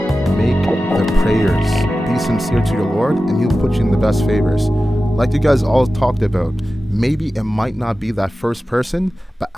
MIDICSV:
0, 0, Header, 1, 8, 480
1, 0, Start_track
1, 0, Key_signature, 5, "minor"
1, 0, Tempo, 810811
1, 152, Time_signature, 4, 2, 24, 8
1, 5438, End_track
2, 0, Start_track
2, 0, Title_t, "String section"
2, 0, Program_c, 0, 48
2, 0, Note_on_c, 0, 68, 79
2, 0, Note_on_c, 0, 78, 72
2, 0, Note_on_c, 0, 83, 85
2, 135, Note_off_c, 0, 68, 0
2, 135, Note_off_c, 0, 83, 0
2, 136, Note_off_c, 0, 78, 0
2, 152, Note_on_c, 0, 66, 74
2, 152, Note_on_c, 0, 76, 68
2, 152, Note_on_c, 0, 82, 85
2, 2053, Note_off_c, 0, 66, 0
2, 2053, Note_off_c, 0, 76, 0
2, 2053, Note_off_c, 0, 82, 0
2, 2075, Note_on_c, 0, 56, 75
2, 2076, Note_on_c, 0, 66, 68
2, 2077, Note_on_c, 0, 68, 78
2, 4444, Note_off_c, 0, 56, 0
2, 4444, Note_off_c, 0, 66, 0
2, 4444, Note_off_c, 0, 68, 0
2, 5438, End_track
3, 0, Start_track
3, 0, Title_t, "Tine electric piano"
3, 0, Program_c, 1, 4
3, 0, Control_c, 1, 64, 127
3, 0, Note_on_c, 1, 63, 49
3, 0, Note_on_c, 1, 66, 59
3, 0, Note_on_c, 1, 68, 58
3, 0, Note_on_c, 1, 71, 68
3, 0, Note_on_c, 1, 73, 72
3, 57, Note_on_c, 1, 75, 61
3, 61, Note_on_c, 1, 70, 49
3, 151, Note_on_c, 1, 54, 75
3, 153, Note_on_c, 1, 58, 71
3, 156, Note_on_c, 1, 61, 71
3, 160, Note_off_c, 1, 66, 0
3, 160, Control_c, 1, 64, 0
3, 160, Note_on_c, 1, 64, 74
3, 162, Note_off_c, 1, 68, 0
3, 163, Note_on_c, 1, 68, 89
3, 165, Note_off_c, 1, 63, 0
3, 165, Note_off_c, 1, 71, 0
3, 165, Note_off_c, 1, 73, 0
3, 270, Control_c, 1, 64, 127
3, 282, Note_off_c, 1, 75, 0
3, 284, Note_off_c, 1, 70, 0
3, 447, Note_off_c, 1, 54, 0
3, 448, Note_off_c, 1, 58, 0
3, 450, Note_off_c, 1, 61, 0
3, 451, Note_off_c, 1, 64, 0
3, 453, Note_off_c, 1, 68, 0
3, 531, Note_on_c, 1, 54, 85
3, 534, Note_on_c, 1, 56, 61
3, 538, Note_on_c, 1, 61, 79
3, 540, Note_on_c, 1, 64, 74
3, 543, Note_on_c, 1, 68, 94
3, 565, Note_off_c, 1, 56, 0
3, 573, Note_on_c, 1, 58, 78
3, 1291, Note_off_c, 1, 54, 0
3, 1294, Note_off_c, 1, 61, 0
3, 1295, Note_off_c, 1, 64, 0
3, 1297, Note_off_c, 1, 68, 0
3, 1312, Note_off_c, 1, 58, 0
3, 1832, Note_on_c, 1, 54, 81
3, 1835, Note_on_c, 1, 58, 70
3, 1837, Note_on_c, 1, 61, 70
3, 1841, Note_on_c, 1, 64, 75
3, 1842, Note_on_c, 1, 66, 84
3, 2032, Note_off_c, 1, 54, 0
3, 2033, Note_off_c, 1, 58, 0
3, 2034, Note_off_c, 1, 61, 0
3, 2036, Note_off_c, 1, 64, 0
3, 2037, Note_off_c, 1, 66, 0
3, 2053, Note_on_c, 1, 54, 73
3, 2064, Note_on_c, 1, 58, 63
3, 2076, Note_on_c, 1, 59, 64
3, 2080, Control_c, 1, 64, 0
3, 2088, Note_on_c, 1, 63, 67
3, 2099, Note_on_c, 1, 68, 82
3, 2175, Control_c, 1, 64, 127
3, 4847, Note_off_c, 1, 54, 0
3, 4853, Note_off_c, 1, 58, 0
3, 4858, Note_off_c, 1, 59, 0
3, 4864, Note_off_c, 1, 63, 0
3, 4870, Note_off_c, 1, 68, 0
3, 5438, End_track
4, 0, Start_track
4, 0, Title_t, "Nylon-string guitar"
4, 0, Program_c, 2, 24
4, 0, Note_on_c, 2, 44, 85
4, 0, Note_on_c, 2, 54, 57
4, 0, Note_on_c, 2, 59, 57
4, 151, Note_off_c, 2, 44, 0
4, 153, Note_on_c, 2, 42, 76
4, 208, Note_off_c, 2, 59, 0
4, 392, Note_off_c, 2, 54, 0
4, 394, Note_on_c, 2, 52, 57
4, 635, Note_on_c, 2, 58, 62
4, 1105, Note_off_c, 2, 52, 0
4, 1112, Note_on_c, 2, 52, 70
4, 1586, Note_off_c, 2, 52, 0
4, 1594, Note_on_c, 2, 52, 55
4, 2046, Note_off_c, 2, 42, 0
4, 2049, Note_on_c, 2, 44, 77
4, 2075, Note_off_c, 2, 52, 0
4, 2078, Note_on_c, 2, 54, 74
4, 2099, Note_off_c, 2, 58, 0
4, 2101, Note_on_c, 2, 59, 76
4, 2123, Note_on_c, 2, 63, 89
4, 4869, Note_off_c, 2, 44, 0
4, 4883, Note_off_c, 2, 54, 0
4, 4895, Note_off_c, 2, 59, 0
4, 4906, Note_off_c, 2, 63, 0
4, 5438, End_track
5, 0, Start_track
5, 0, Title_t, "Fingered electric bass"
5, 0, Program_c, 3, 33
5, 56, Note_on_c, 3, 37, 87
5, 145, Note_off_c, 3, 37, 0
5, 156, Note_on_c, 3, 30, 107
5, 371, Note_off_c, 3, 30, 0
5, 876, Note_on_c, 3, 32, 85
5, 1091, Note_off_c, 3, 32, 0
5, 1495, Note_on_c, 3, 32, 79
5, 1585, Note_off_c, 3, 32, 0
5, 2074, Note_on_c, 3, 32, 83
5, 4858, Note_off_c, 3, 32, 0
5, 5438, End_track
6, 0, Start_track
6, 0, Title_t, "Downlifter"
6, 0, Program_c, 4, 103
6, 0, Note_on_c, 4, 60, 81
6, 2073, Note_off_c, 4, 60, 0
6, 5438, End_track
7, 0, Start_track
7, 0, Title_t, "Cajon"
7, 55, Note_on_c, 9, 36, 89
7, 114, Note_off_c, 9, 36, 0
7, 154, Note_on_c, 9, 36, 107
7, 213, Note_off_c, 9, 36, 0
7, 641, Note_on_c, 9, 38, 98
7, 700, Note_off_c, 9, 38, 0
7, 875, Note_on_c, 9, 36, 94
7, 934, Note_off_c, 9, 36, 0
7, 2073, Note_on_c, 9, 36, 93
7, 2132, Note_off_c, 9, 36, 0
7, 5438, End_track
8, 0, Start_track
8, 0, Title_t, "Muted fingered electric bass strokes"
8, 776, Note_on_c, 9, 29, 43
8, 835, Note_off_c, 9, 29, 0
8, 1356, Note_on_c, 9, 29, 45
8, 1415, Note_off_c, 9, 29, 0
8, 5438, End_track
0, 0, End_of_file